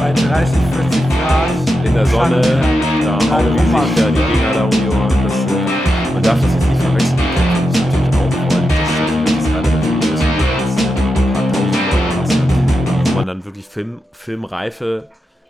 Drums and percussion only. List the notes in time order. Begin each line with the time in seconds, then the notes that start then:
0.16 snare, open hi-hat
0.35 kick, open hi-hat
0.54 kick, open hi-hat
0.73 open hi-hat
0.92 snare, open hi-hat
1.10 kick, open hi-hat
1.29 kick, open hi-hat
1.48 open hi-hat
1.67 snare, open hi-hat
1.86 kick, open hi-hat
2.05 kick, open hi-hat
2.24 open hi-hat
2.43 snare, open hi-hat
2.62 kick, open hi-hat
2.82 open hi-hat
3.01 open hi-hat
3.20 snare, open hi-hat
3.39 kick, open hi-hat
3.58 kick, open hi-hat
3.77 open hi-hat
3.96 snare, open hi-hat
4.15 kick, open hi-hat
4.34 kick, open hi-hat
4.53 open hi-hat
4.71 snare, open hi-hat
4.90 kick, open hi-hat
5.10 kick, open hi-hat
5.29 open hi-hat
5.48 open hi-hat
5.67 open hi-hat
5.85 kick, open hi-hat
6.05 open hi-hat
6.24 snare, open hi-hat
6.42 kick, open hi-hat
6.61 kick, open hi-hat
6.80 open hi-hat
6.99 snare, open hi-hat
7.18 kick, open hi-hat
7.37 kick, open hi-hat
7.55 open hi-hat
7.74 snare, open hi-hat
7.93 kick, open hi-hat
8.12 kick, open hi-hat
8.31 open hi-hat
8.50 snare, open hi-hat
8.69 kick, open hi-hat
8.88 open hi-hat
9.07 open hi-hat
9.26 snare, open hi-hat
9.45 kick, open hi-hat
9.64 kick, open hi-hat
9.83 open hi-hat
10.01 snare, open hi-hat
10.21 kick, open hi-hat
10.39 kick, open hi-hat
10.59 open hi-hat
10.78 snare, open hi-hat
10.97 kick, open hi-hat
11.16 kick, open hi-hat
11.35 open hi-hat
11.53 snare, open hi-hat
11.72 snare, open hi-hat
11.91 kick, open hi-hat
12.10 open hi-hat
12.29 snare, open hi-hat
12.49 kick, open hi-hat
12.68 kick, open hi-hat
12.86 open hi-hat
13.05 snare, open hi-hat